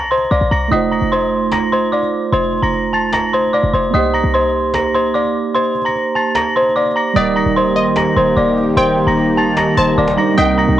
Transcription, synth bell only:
0.11 C5 C6
0.31 D5 D6
0.51 A#5 A#6
0.71 D#5 D#6
0.91 A#5 A#6
1.12 C5 C6
1.52 A#5 A#6
1.72 C5 C6
1.92 D5 D6
2.33 C5 C6
2.63 A#5 A#6
2.93 A5 A6
3.13 A#5 A#6
3.33 C5 C6
3.53 D5 D6
3.74 C5 C6
3.94 D#5 D#6
4.14 A#5 A#6
4.34 C5 C6
4.74 A#5 A#6
4.94 C5 C6
5.14 D5 D6
5.55 C5 C6
5.85 A#5 A#6
6.15 A5 A6
6.35 A#5 A#6
6.56 C5 C6
6.76 D5 D6
6.96 A#5 A#6
7.16 D#5 D#6
7.36 A#5 A#6
7.56 C5 C6
7.97 A#5 A#6
8.16 C5 C6
8.37 D5 D6
8.77 C5 C6
9.07 A#5 A#6
9.37 A5 A6
9.57 A#5 A#6
9.77 C5 C6
9.98 D5 D6
10.18 A#5 A#6
10.38 D#5 D#6
10.58 A#5 A#6

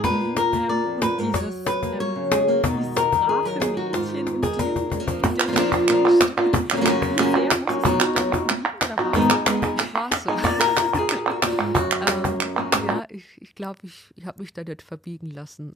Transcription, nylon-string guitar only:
0.04 A#2 D4 F4 B4
0.21 F4
0.38 A#4
0.52 A#3 F4
0.69 D5
0.86 F2
1.02 A#2 B4
1.18 G#2 A#4
1.34 F#3 C#5
1.67 B4
1.83 A#3
2.00 C#5
2.16 C#3
2.32 G#3 G#4
2.48 A#3 F#4
2.65 B2 D#3 D#4
2.81 D#4
2.96 A#4
3.14 D#3
3.29 G#4
3.45 F#3 A#4
3.60 G#4
3.77 F#4
3.93 G#2 F4
4.09 F#4
4.42 D#3 G#4
4.59 A#2 A#4
4.77 D4
4.92 G#3
5.00 A#3
5.08 F3 D4
5.24 muted nylon-string guitar stroke
5.48 F3 A#3 D4 F4
5.52 F3 A#3 D4 F4
5.56 A#2 F3 A#3 D4 F4
5.89 A#2 F3 A#3 D4 F4
6.05 A#3 D4 F4
6.21 muted nylon-string guitar stroke
6.37 A#3 D4 F4
6.53 muted nylon-string guitar stroke
6.72 C#3 F#3 A#3 C#4 F#4
6.77 C#3 F#3 A#3 C#4 F#4
6.81 C#3 F#3 A#3 C#4 F#4
6.86 F#2 C#3 F#3 A#3 C#4 F#4
7.18 F#2 C#3 F#3 A#3 C#4 F#4
7.35 F#3 A#3 C#4 F#4
7.52 muted nylon-string guitar stroke
7.68 F#3 A#3 C#4 F#4
7.84 B2 F#3 B3 D#4 F#4
8.01 B3 D#4 F#4
8.17 F#3 B3 D#4 F#4
8.34 B3 D#4 F#4
8.50 muted nylon-string guitar stroke
8.99 B3 D#4 F#4
9.15 G#2 D#3 G#3 B3 D#4 G#4
9.31 G#3 B3 D#4 G#4
9.48 G#3 B3 D#4 G#4
9.63 G#3 B3 D#4 G#4
9.80 muted nylon-string guitar stroke
10.28 G#3 B3 D#4 G#4
10.44 A#2 D5
10.60 A#4
10.98 G#4
11.27 D4
11.31 F#4
11.43 A#2
11.52 F4
11.59 G#2
11.74 F#2 F#4
11.92 C#4
12.25 A#3
12.57 A#3 C#4 F#4
12.73 G#2
12.89 A#2

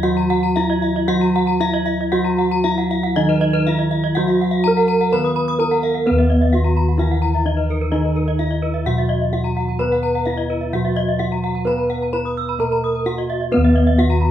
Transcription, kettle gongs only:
Already playing: D#2
0.04 F#4
0.56 E4
1.09 F#3
1.60 E4
2.13 F#4
3.16 F#3
3.66 E4
4.17 F#4
4.66 E4
5.13 D#3
5.60 E4
6.06 B4
6.11 D#2
6.53 E4
7.46 E4
7.93 D#4
8.40 E4
8.86 B2
9.32 E4
9.79 B4
10.27 E4
10.73 B2
11.20 E4
11.67 B4
12.13 E4
12.59 B2
13.06 E4
13.52 B4
13.57 D#2
13.98 E4

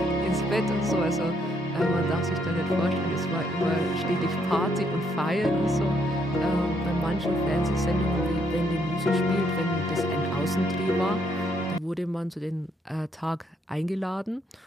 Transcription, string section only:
Already playing: C#3 F3 G#3 D#4
1.79 F#3 A#3 F4
5.43 F3 G#3 D#4
7.24 F4
9.06 F#3 A#3

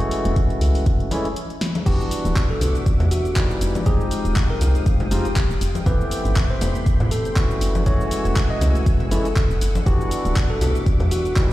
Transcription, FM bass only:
Already playing: F#1
0.25 E1
0.61 C#2
0.86 B1
1.86 E1
2.25 D1
2.61 B1
3.00 E2
3.61 F1
4.25 D#1
4.61 C2
5.11 F1
5.50 D#1
5.61 F1
5.86 A1
6.25 G1
6.61 E1
7.00 A2
7.61 F#1
8.25 E1
8.61 C#2
9.11 F#1
9.50 E1
9.61 F#1
9.86 E1
10.25 D1
10.61 B1
11.00 E2

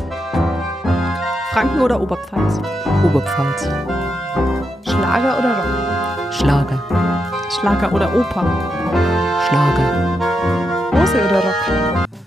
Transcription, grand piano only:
0.33 E2 E3 G3 C4 G4
0.84 F2 F3 G#3 C4 G#4
1.60 C2 C3 F3 G#3 C4 G#4
1.86 C#2 C#3 F3 G#3 C#4 G#4
2.35 G#1 G#2 F3 G#3 C#4 G#4
2.85 G1 G2 F3 B3 D4 G4
3.61 D2 D3 F3 B3 D4 G4
3.85 C2 C3 F3 G3 C4 G4
4.36 C2 C3 E3 G3 C4 G4
4.86 F2 F3 G#3 C4 G#4
5.63 C2 C3 F3 G#3 C4 G#4
5.88 F2 F3 G#3 C4 G#4
6.39 C2 C3 F3 G#3 C4 G#4
6.90 F2 F3 G#3 C4 G#4
7.67 C2 C3 F3 G#3 C4 G#4
7.91 E2 E3 G3 C4 G4
8.41 E2 E3 G3 C4 G4
8.73 D2
8.80 D#2
8.86 E2
8.92 F2 C3 F3 A3 F4
9.67 C2 C3 F3 A3 F4
9.92 F2 C#3 F3 A#3 F4
10.42 F2 C#3 F3 A#3 F4
10.92 D#2 D#3 G3 A#3 G4
11.67 A#1 A#2 D#3 G3 A#3 G4
11.91 F2 F3 G#3 C4 G#4

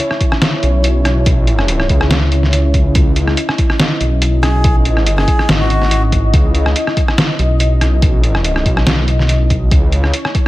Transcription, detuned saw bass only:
0.63 B1
1.90 C#2
2.53 C#2
2.95 C#2
4.01 B1
5.49 G#1
6.33 C#2
7.39 B1
8.66 B1
9.71 C#2

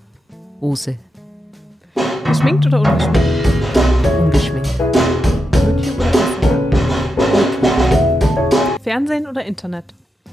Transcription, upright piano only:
3.15 E4 G#4 B4
4.05 E4 G#4 C#5
4.79 E4 G#4 B4
5.54 C#4 A4 B4
6.43 C#4 A4 A#4
6.49 B4
7.17 C#4 A4 B4
7.92 E4 G#4 B4
8.36 E4 G#4 C#5

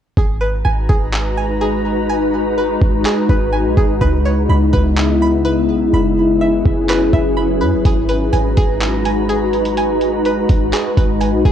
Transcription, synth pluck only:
0.18 G#4
0.41 B4
0.65 G#5
0.89 G#4
1.37 G#5
1.61 G#4
2.09 G#5
2.58 B4
3.05 G#4
3.29 B4
3.53 G#5
3.77 G#4
4.01 B4
4.25 C#5
4.49 B5
4.73 B4
5.22 B5
5.45 B4
5.94 B5
6.41 E5
6.89 B4
7.13 E5
7.37 B5
7.61 B4
7.86 G#4
8.09 B4
8.33 G#5
8.57 G#4
9.05 G#5
9.29 G#4
9.77 G#5
10.26 B4
10.73 G#4
10.97 B4
11.21 G#5
11.45 G#4

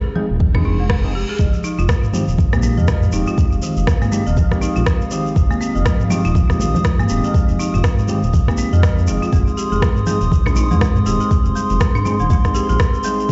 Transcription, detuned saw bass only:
0.30 D#1
0.55 F2
0.65 F1
1.39 F1
1.78 F1
2.28 D#1
2.53 A#1
2.78 F2
3.13 D#1
3.52 F1
3.77 F1
4.27 D#1
4.76 A#1
5.36 F1
5.75 F1
6.25 D#1
6.50 A#1
6.75 F2
7.10 D#1
7.49 F1
7.74 F1
8.23 D#1
8.73 F2
9.08 F1
9.33 F1
9.72 F1
10.21 D#1
10.46 A#1
10.71 F2
11.06 D#1
11.46 F1
11.70 F1
12.20 D#1
12.70 A#1

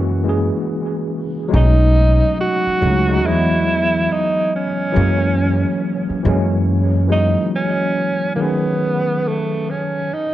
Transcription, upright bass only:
Already playing: F#2
1.54 B1
2.67 muted upright bass stroke
2.82 C#2
3.25 E2
4.96 F#2
6.10 muted upright bass stroke
6.25 F#2

